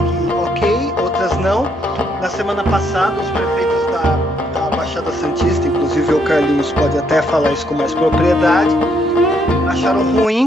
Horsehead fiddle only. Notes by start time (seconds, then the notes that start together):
Already playing: F4
2.33 G4
3.37 A#4
5.01 G4
5.08 F4
6.11 G4
7.84 D#4
8.85 F4
9.17 G4
9.50 C4
10.22 C#4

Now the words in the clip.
que, ok, outras não. Na semana passada, os prefeitos da da Baixada Santista, inclusive o Carlinhos pode até falar isso com mais propriedade, acharam ruim